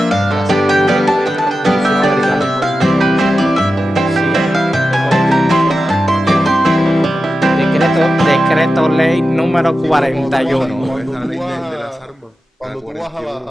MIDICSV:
0, 0, Header, 1, 5, 480
1, 0, Start_track
1, 0, Key_signature, 0, "major"
1, 0, Tempo, 385109
1, 135, Time_signature, 3, 2, 24, 8
1, 16587, End_track
2, 0, Start_track
2, 0, Title_t, "Mandolin"
2, 0, Program_c, 0, 25
2, 0, Note_on_c, 0, 76, 110
2, 132, Note_off_c, 0, 76, 0
2, 137, Note_on_c, 0, 77, 98
2, 376, Note_off_c, 0, 77, 0
2, 390, Note_on_c, 0, 69, 57
2, 611, Note_off_c, 0, 69, 0
2, 619, Note_on_c, 0, 74, 88
2, 857, Note_off_c, 0, 74, 0
2, 864, Note_on_c, 0, 79, 122
2, 1088, Note_off_c, 0, 79, 0
2, 1110, Note_on_c, 0, 77, 82
2, 1335, Note_off_c, 0, 77, 0
2, 1340, Note_on_c, 0, 81, 116
2, 1562, Note_off_c, 0, 81, 0
2, 1567, Note_on_c, 0, 79, 73
2, 1719, Note_off_c, 0, 79, 0
2, 1724, Note_on_c, 0, 81, 91
2, 1876, Note_off_c, 0, 81, 0
2, 1881, Note_on_c, 0, 79, 80
2, 2042, Note_off_c, 0, 79, 0
2, 2055, Note_on_c, 0, 77, 87
2, 2294, Note_off_c, 0, 77, 0
2, 2302, Note_on_c, 0, 76, 98
2, 2526, Note_off_c, 0, 76, 0
2, 2535, Note_on_c, 0, 74, 84
2, 2774, Note_off_c, 0, 74, 0
2, 2775, Note_on_c, 0, 79, 102
2, 2990, Note_off_c, 0, 79, 0
2, 2995, Note_on_c, 0, 76, 77
2, 3244, Note_off_c, 0, 76, 0
2, 3265, Note_on_c, 0, 77, 101
2, 3487, Note_off_c, 0, 77, 0
2, 3503, Note_on_c, 0, 74, 79
2, 3738, Note_off_c, 0, 74, 0
2, 3748, Note_on_c, 0, 71, 82
2, 3964, Note_off_c, 0, 71, 0
2, 3969, Note_on_c, 0, 72, 73
2, 4208, Note_off_c, 0, 72, 0
2, 4213, Note_on_c, 0, 74, 90
2, 4439, Note_on_c, 0, 76, 83
2, 4441, Note_off_c, 0, 74, 0
2, 4591, Note_off_c, 0, 76, 0
2, 5418, Note_on_c, 0, 76, 83
2, 5655, Note_off_c, 0, 76, 0
2, 5668, Note_on_c, 0, 77, 97
2, 5889, Note_off_c, 0, 77, 0
2, 5905, Note_on_c, 0, 79, 81
2, 6139, Note_off_c, 0, 79, 0
2, 6147, Note_on_c, 0, 80, 102
2, 6369, Note_off_c, 0, 80, 0
2, 6374, Note_on_c, 0, 81, 96
2, 6613, Note_off_c, 0, 81, 0
2, 6626, Note_on_c, 0, 82, 109
2, 6848, Note_off_c, 0, 82, 0
2, 6871, Note_on_c, 0, 84, 113
2, 7102, Note_off_c, 0, 84, 0
2, 7114, Note_on_c, 0, 82, 100
2, 7332, Note_off_c, 0, 82, 0
2, 7352, Note_on_c, 0, 81, 79
2, 7571, Note_off_c, 0, 81, 0
2, 7576, Note_on_c, 0, 84, 95
2, 7803, Note_off_c, 0, 84, 0
2, 7817, Note_on_c, 0, 86, 93
2, 8044, Note_off_c, 0, 86, 0
2, 8049, Note_on_c, 0, 84, 118
2, 8500, Note_off_c, 0, 84, 0
2, 10213, Note_on_c, 0, 84, 79
2, 14165, Note_off_c, 0, 84, 0
2, 16587, End_track
3, 0, Start_track
3, 0, Title_t, "Mandolin"
3, 0, Program_c, 1, 25
3, 614, Note_on_c, 1, 59, 83
3, 619, Note_on_c, 1, 67, 95
3, 622, Note_on_c, 1, 74, 87
3, 626, Note_on_c, 1, 79, 102
3, 730, Note_off_c, 1, 59, 0
3, 733, Note_off_c, 1, 67, 0
3, 734, Note_off_c, 1, 74, 0
3, 736, Note_off_c, 1, 79, 0
3, 1089, Note_on_c, 1, 59, 90
3, 1094, Note_on_c, 1, 67, 88
3, 1100, Note_on_c, 1, 74, 111
3, 1103, Note_on_c, 1, 79, 108
3, 1207, Note_off_c, 1, 59, 0
3, 1210, Note_off_c, 1, 67, 0
3, 1213, Note_off_c, 1, 74, 0
3, 1214, Note_off_c, 1, 79, 0
3, 2050, Note_on_c, 1, 59, 85
3, 2058, Note_on_c, 1, 67, 79
3, 2063, Note_on_c, 1, 74, 77
3, 2067, Note_on_c, 1, 79, 97
3, 2167, Note_off_c, 1, 59, 0
3, 2171, Note_off_c, 1, 67, 0
3, 2174, Note_off_c, 1, 74, 0
3, 2176, Note_off_c, 1, 79, 0
3, 2529, Note_on_c, 1, 59, 79
3, 2533, Note_on_c, 1, 67, 91
3, 2537, Note_on_c, 1, 74, 82
3, 2542, Note_on_c, 1, 79, 102
3, 2647, Note_off_c, 1, 59, 0
3, 2649, Note_off_c, 1, 67, 0
3, 2651, Note_off_c, 1, 74, 0
3, 2653, Note_off_c, 1, 79, 0
3, 3492, Note_on_c, 1, 60, 76
3, 3498, Note_on_c, 1, 64, 78
3, 3502, Note_on_c, 1, 72, 90
3, 3507, Note_on_c, 1, 79, 89
3, 3608, Note_off_c, 1, 60, 0
3, 3611, Note_off_c, 1, 64, 0
3, 3613, Note_off_c, 1, 72, 0
3, 3615, Note_off_c, 1, 79, 0
3, 3962, Note_on_c, 1, 60, 90
3, 3968, Note_on_c, 1, 64, 104
3, 3975, Note_on_c, 1, 72, 94
3, 3980, Note_on_c, 1, 79, 100
3, 4083, Note_off_c, 1, 60, 0
3, 4086, Note_off_c, 1, 64, 0
3, 4089, Note_off_c, 1, 72, 0
3, 4092, Note_off_c, 1, 79, 0
3, 4933, Note_on_c, 1, 60, 85
3, 4941, Note_on_c, 1, 64, 79
3, 4943, Note_on_c, 1, 72, 96
3, 4948, Note_on_c, 1, 79, 92
3, 5048, Note_off_c, 1, 60, 0
3, 5052, Note_off_c, 1, 64, 0
3, 5053, Note_off_c, 1, 72, 0
3, 5056, Note_off_c, 1, 79, 0
3, 5413, Note_on_c, 1, 60, 83
3, 5419, Note_on_c, 1, 64, 105
3, 5421, Note_on_c, 1, 72, 103
3, 5426, Note_on_c, 1, 79, 99
3, 5528, Note_off_c, 1, 60, 0
3, 5531, Note_off_c, 1, 64, 0
3, 5532, Note_off_c, 1, 72, 0
3, 5535, Note_off_c, 1, 79, 0
3, 6372, Note_on_c, 1, 60, 91
3, 6380, Note_on_c, 1, 72, 91
3, 6381, Note_on_c, 1, 64, 87
3, 6388, Note_on_c, 1, 79, 101
3, 6488, Note_off_c, 1, 60, 0
3, 6492, Note_off_c, 1, 64, 0
3, 6492, Note_off_c, 1, 72, 0
3, 6496, Note_off_c, 1, 79, 0
3, 6850, Note_on_c, 1, 60, 92
3, 6858, Note_on_c, 1, 64, 86
3, 6859, Note_on_c, 1, 72, 96
3, 6865, Note_on_c, 1, 79, 112
3, 6967, Note_off_c, 1, 60, 0
3, 6971, Note_off_c, 1, 64, 0
3, 6971, Note_off_c, 1, 72, 0
3, 6974, Note_off_c, 1, 79, 0
3, 7812, Note_on_c, 1, 60, 83
3, 7818, Note_on_c, 1, 64, 87
3, 7823, Note_on_c, 1, 72, 76
3, 7827, Note_on_c, 1, 79, 99
3, 7928, Note_off_c, 1, 60, 0
3, 7931, Note_off_c, 1, 64, 0
3, 7933, Note_off_c, 1, 72, 0
3, 7935, Note_off_c, 1, 79, 0
3, 8287, Note_on_c, 1, 60, 89
3, 8295, Note_on_c, 1, 64, 87
3, 8298, Note_on_c, 1, 72, 95
3, 8304, Note_on_c, 1, 79, 100
3, 8406, Note_off_c, 1, 60, 0
3, 8409, Note_off_c, 1, 64, 0
3, 8411, Note_off_c, 1, 72, 0
3, 8414, Note_off_c, 1, 79, 0
3, 9249, Note_on_c, 1, 60, 86
3, 9252, Note_on_c, 1, 64, 94
3, 9261, Note_on_c, 1, 72, 93
3, 9264, Note_on_c, 1, 79, 89
3, 9367, Note_off_c, 1, 60, 0
3, 9368, Note_off_c, 1, 64, 0
3, 9373, Note_off_c, 1, 72, 0
3, 9374, Note_off_c, 1, 79, 0
3, 9727, Note_on_c, 1, 60, 94
3, 9730, Note_on_c, 1, 64, 96
3, 9739, Note_on_c, 1, 72, 87
3, 9740, Note_on_c, 1, 79, 100
3, 9846, Note_off_c, 1, 60, 0
3, 9847, Note_off_c, 1, 64, 0
3, 9852, Note_off_c, 1, 72, 0
3, 9852, Note_off_c, 1, 79, 0
3, 10197, Note_on_c, 1, 60, 82
3, 10208, Note_on_c, 1, 64, 79
3, 10222, Note_on_c, 1, 72, 94
3, 10234, Note_on_c, 1, 79, 90
3, 14560, Note_off_c, 1, 60, 0
3, 14570, Note_off_c, 1, 64, 0
3, 14584, Note_off_c, 1, 72, 0
3, 14597, Note_off_c, 1, 79, 0
3, 16587, End_track
4, 0, Start_track
4, 0, Title_t, "Five-string banjo"
4, 0, Program_c, 2, 105
4, 0, Note_on_c, 2, 58, 63
4, 0, Note_on_c, 2, 62, 72
4, 132, Note_off_c, 2, 62, 0
4, 134, Note_off_c, 2, 58, 0
4, 137, Note_on_c, 2, 62, 60
4, 383, Note_on_c, 2, 50, 62
4, 603, Note_off_c, 2, 62, 0
4, 618, Note_on_c, 2, 62, 58
4, 875, Note_on_c, 2, 67, 61
4, 1048, Note_off_c, 2, 50, 0
4, 1102, Note_on_c, 2, 55, 72
4, 1294, Note_off_c, 2, 62, 0
4, 1349, Note_on_c, 2, 62, 56
4, 1583, Note_on_c, 2, 59, 67
4, 1815, Note_off_c, 2, 62, 0
4, 1830, Note_on_c, 2, 62, 61
4, 2041, Note_off_c, 2, 59, 0
4, 2056, Note_on_c, 2, 59, 60
4, 2297, Note_off_c, 2, 67, 0
4, 2302, Note_on_c, 2, 67, 57
4, 2491, Note_off_c, 2, 62, 0
4, 2537, Note_on_c, 2, 62, 68
4, 2732, Note_off_c, 2, 59, 0
4, 2773, Note_off_c, 2, 55, 0
4, 2778, Note_on_c, 2, 55, 58
4, 3012, Note_on_c, 2, 60, 57
4, 3014, Note_off_c, 2, 62, 0
4, 3261, Note_on_c, 2, 64, 58
4, 3486, Note_off_c, 2, 60, 0
4, 3491, Note_on_c, 2, 60, 60
4, 3736, Note_off_c, 2, 67, 0
4, 3741, Note_on_c, 2, 67, 61
4, 3966, Note_off_c, 2, 64, 0
4, 3971, Note_on_c, 2, 64, 71
4, 4213, Note_off_c, 2, 55, 0
4, 4218, Note_on_c, 2, 55, 57
4, 4454, Note_off_c, 2, 64, 0
4, 4459, Note_on_c, 2, 64, 62
4, 4702, Note_on_c, 2, 52, 56
4, 4933, Note_off_c, 2, 64, 0
4, 4937, Note_on_c, 2, 64, 61
4, 5180, Note_off_c, 2, 67, 0
4, 5185, Note_on_c, 2, 67, 67
4, 5236, Note_off_c, 2, 60, 0
4, 5412, Note_off_c, 2, 55, 0
4, 5417, Note_on_c, 2, 55, 69
4, 5664, Note_off_c, 2, 64, 0
4, 5669, Note_on_c, 2, 64, 58
4, 5896, Note_off_c, 2, 64, 0
4, 5901, Note_on_c, 2, 64, 66
4, 6139, Note_off_c, 2, 52, 0
4, 6144, Note_on_c, 2, 52, 59
4, 6375, Note_off_c, 2, 64, 0
4, 6380, Note_on_c, 2, 64, 55
4, 6618, Note_off_c, 2, 67, 0
4, 6623, Note_on_c, 2, 67, 56
4, 6854, Note_off_c, 2, 55, 0
4, 6859, Note_on_c, 2, 55, 71
4, 7103, Note_off_c, 2, 64, 0
4, 7108, Note_on_c, 2, 64, 59
4, 7336, Note_on_c, 2, 60, 61
4, 7534, Note_off_c, 2, 55, 0
4, 7567, Note_off_c, 2, 64, 0
4, 7581, Note_on_c, 2, 64, 58
4, 7804, Note_off_c, 2, 60, 0
4, 7819, Note_on_c, 2, 60, 56
4, 7889, Note_off_c, 2, 52, 0
4, 8060, Note_off_c, 2, 67, 0
4, 8065, Note_on_c, 2, 67, 60
4, 8246, Note_off_c, 2, 64, 0
4, 8296, Note_on_c, 2, 64, 66
4, 8494, Note_off_c, 2, 60, 0
4, 8547, Note_on_c, 2, 55, 56
4, 8728, Note_off_c, 2, 67, 0
4, 8758, Note_off_c, 2, 55, 0
4, 8773, Note_on_c, 2, 55, 87
4, 8774, Note_off_c, 2, 64, 0
4, 9021, Note_on_c, 2, 64, 72
4, 9257, Note_on_c, 2, 67, 72
4, 9451, Note_off_c, 2, 55, 0
4, 9499, Note_on_c, 2, 55, 83
4, 9687, Note_off_c, 2, 64, 0
4, 9734, Note_on_c, 2, 64, 89
4, 9933, Note_off_c, 2, 67, 0
4, 9984, Note_on_c, 2, 67, 74
4, 10166, Note_off_c, 2, 55, 0
4, 10212, Note_on_c, 2, 55, 86
4, 10213, Note_off_c, 2, 64, 0
4, 10215, Note_off_c, 2, 67, 0
4, 10240, Note_on_c, 2, 60, 73
4, 10263, Note_on_c, 2, 64, 79
4, 10288, Note_on_c, 2, 67, 77
4, 14164, Note_off_c, 2, 55, 0
4, 14191, Note_off_c, 2, 60, 0
4, 14214, Note_off_c, 2, 64, 0
4, 14239, Note_off_c, 2, 67, 0
4, 16587, End_track
5, 0, Start_track
5, 0, Title_t, "Steel-string acoustic guitar"
5, 0, Program_c, 3, 25
5, 137, Note_on_c, 3, 43, 91
5, 611, Note_on_c, 3, 50, 78
5, 616, Note_on_c, 3, 55, 102
5, 619, Note_on_c, 3, 59, 92
5, 631, Note_on_c, 3, 67, 93
5, 1048, Note_off_c, 3, 43, 0
5, 1069, Note_off_c, 3, 50, 0
5, 1072, Note_off_c, 3, 55, 0
5, 1073, Note_off_c, 3, 59, 0
5, 1079, Note_off_c, 3, 67, 0
5, 1095, Note_on_c, 3, 50, 77
5, 1105, Note_on_c, 3, 55, 94
5, 1110, Note_on_c, 3, 59, 90
5, 1120, Note_on_c, 3, 67, 97
5, 1332, Note_off_c, 3, 50, 0
5, 1335, Note_off_c, 3, 67, 0
5, 1337, Note_off_c, 3, 55, 0
5, 1340, Note_off_c, 3, 59, 0
5, 1350, Note_on_c, 3, 67, 59
5, 1364, Note_on_c, 3, 59, 49
5, 1568, Note_off_c, 3, 67, 0
5, 1575, Note_off_c, 3, 59, 0
5, 1578, Note_on_c, 3, 50, 84
5, 2042, Note_off_c, 3, 50, 0
5, 2057, Note_on_c, 3, 50, 93
5, 2064, Note_on_c, 3, 55, 97
5, 2070, Note_on_c, 3, 59, 105
5, 2078, Note_on_c, 3, 67, 87
5, 2511, Note_off_c, 3, 50, 0
5, 2515, Note_off_c, 3, 55, 0
5, 2518, Note_off_c, 3, 59, 0
5, 2522, Note_off_c, 3, 67, 0
5, 2535, Note_on_c, 3, 50, 90
5, 2544, Note_on_c, 3, 55, 82
5, 2549, Note_on_c, 3, 59, 82
5, 2554, Note_on_c, 3, 67, 87
5, 2990, Note_off_c, 3, 50, 0
5, 2995, Note_off_c, 3, 55, 0
5, 2997, Note_off_c, 3, 59, 0
5, 3000, Note_off_c, 3, 67, 0
5, 3012, Note_on_c, 3, 48, 91
5, 3502, Note_on_c, 3, 52, 84
5, 3512, Note_on_c, 3, 55, 91
5, 3514, Note_on_c, 3, 60, 92
5, 3519, Note_on_c, 3, 64, 105
5, 3925, Note_off_c, 3, 48, 0
5, 3953, Note_off_c, 3, 52, 0
5, 3958, Note_off_c, 3, 55, 0
5, 3960, Note_off_c, 3, 60, 0
5, 3962, Note_off_c, 3, 64, 0
5, 3977, Note_on_c, 3, 52, 74
5, 3984, Note_on_c, 3, 55, 85
5, 3994, Note_on_c, 3, 60, 91
5, 4001, Note_on_c, 3, 64, 90
5, 4212, Note_off_c, 3, 52, 0
5, 4213, Note_off_c, 3, 64, 0
5, 4216, Note_off_c, 3, 55, 0
5, 4221, Note_off_c, 3, 60, 0
5, 4228, Note_on_c, 3, 64, 59
5, 4243, Note_on_c, 3, 60, 52
5, 4447, Note_off_c, 3, 64, 0
5, 4454, Note_off_c, 3, 60, 0
5, 4462, Note_on_c, 3, 43, 87
5, 4928, Note_on_c, 3, 52, 83
5, 4936, Note_on_c, 3, 55, 86
5, 4944, Note_on_c, 3, 60, 99
5, 4946, Note_on_c, 3, 64, 92
5, 5370, Note_off_c, 3, 43, 0
5, 5386, Note_off_c, 3, 52, 0
5, 5390, Note_off_c, 3, 55, 0
5, 5394, Note_off_c, 3, 60, 0
5, 5396, Note_off_c, 3, 64, 0
5, 5419, Note_on_c, 3, 52, 90
5, 5425, Note_on_c, 3, 55, 84
5, 5426, Note_on_c, 3, 60, 89
5, 5436, Note_on_c, 3, 64, 84
5, 5872, Note_off_c, 3, 52, 0
5, 5875, Note_off_c, 3, 55, 0
5, 5875, Note_off_c, 3, 60, 0
5, 5881, Note_off_c, 3, 64, 0
5, 5899, Note_on_c, 3, 48, 93
5, 6370, Note_on_c, 3, 52, 94
5, 6379, Note_on_c, 3, 55, 90
5, 6382, Note_on_c, 3, 60, 95
5, 6389, Note_on_c, 3, 64, 102
5, 6809, Note_off_c, 3, 48, 0
5, 6828, Note_off_c, 3, 52, 0
5, 6832, Note_off_c, 3, 55, 0
5, 6833, Note_off_c, 3, 60, 0
5, 6837, Note_off_c, 3, 64, 0
5, 6848, Note_on_c, 3, 52, 79
5, 6859, Note_on_c, 3, 55, 88
5, 6860, Note_on_c, 3, 60, 93
5, 6867, Note_on_c, 3, 64, 88
5, 7077, Note_off_c, 3, 64, 0
5, 7088, Note_off_c, 3, 52, 0
5, 7092, Note_on_c, 3, 64, 57
5, 7093, Note_off_c, 3, 55, 0
5, 7094, Note_off_c, 3, 60, 0
5, 7107, Note_on_c, 3, 60, 52
5, 7318, Note_off_c, 3, 64, 0
5, 7326, Note_off_c, 3, 60, 0
5, 7339, Note_on_c, 3, 43, 85
5, 7826, Note_on_c, 3, 52, 94
5, 7829, Note_on_c, 3, 55, 81
5, 7835, Note_on_c, 3, 60, 99
5, 7842, Note_on_c, 3, 64, 94
5, 8045, Note_off_c, 3, 64, 0
5, 8057, Note_off_c, 3, 52, 0
5, 8058, Note_off_c, 3, 55, 0
5, 8060, Note_on_c, 3, 64, 65
5, 8061, Note_off_c, 3, 60, 0
5, 8080, Note_on_c, 3, 60, 49
5, 8249, Note_off_c, 3, 43, 0
5, 8283, Note_off_c, 3, 64, 0
5, 8292, Note_on_c, 3, 52, 81
5, 8293, Note_off_c, 3, 60, 0
5, 8299, Note_on_c, 3, 55, 91
5, 8306, Note_on_c, 3, 60, 96
5, 8307, Note_on_c, 3, 64, 100
5, 8749, Note_off_c, 3, 52, 0
5, 8752, Note_off_c, 3, 55, 0
5, 8756, Note_off_c, 3, 60, 0
5, 8756, Note_off_c, 3, 64, 0
5, 8774, Note_on_c, 3, 48, 82
5, 9243, Note_on_c, 3, 52, 90
5, 9246, Note_on_c, 3, 55, 94
5, 9250, Note_on_c, 3, 60, 91
5, 9258, Note_on_c, 3, 64, 104
5, 9687, Note_off_c, 3, 48, 0
5, 9705, Note_off_c, 3, 52, 0
5, 9706, Note_off_c, 3, 55, 0
5, 9708, Note_off_c, 3, 60, 0
5, 9712, Note_off_c, 3, 64, 0
5, 9731, Note_on_c, 3, 52, 77
5, 9736, Note_on_c, 3, 55, 77
5, 9746, Note_on_c, 3, 60, 93
5, 9753, Note_on_c, 3, 64, 90
5, 10189, Note_off_c, 3, 52, 0
5, 10191, Note_off_c, 3, 55, 0
5, 10196, Note_off_c, 3, 60, 0
5, 10200, Note_off_c, 3, 64, 0
5, 10209, Note_on_c, 3, 48, 80
5, 10220, Note_on_c, 3, 52, 78
5, 10223, Note_on_c, 3, 55, 80
5, 10230, Note_on_c, 3, 60, 80
5, 10238, Note_on_c, 3, 64, 85
5, 14571, Note_off_c, 3, 48, 0
5, 14582, Note_off_c, 3, 52, 0
5, 14585, Note_off_c, 3, 55, 0
5, 14592, Note_off_c, 3, 60, 0
5, 14601, Note_off_c, 3, 64, 0
5, 16587, End_track
0, 0, End_of_file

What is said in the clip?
la segunda enmienda viene en la constitución esa americana. ley 41 me suena más comunista. Sí, más- es ley No, Sí, 41. me suena algo Papi, este- es, es la ley de, de Decreto, decreto ley número Sí, pero cuando 41. cuando Es la tú ley de, vas de a- las armas. Cuando tú vas a la, 41.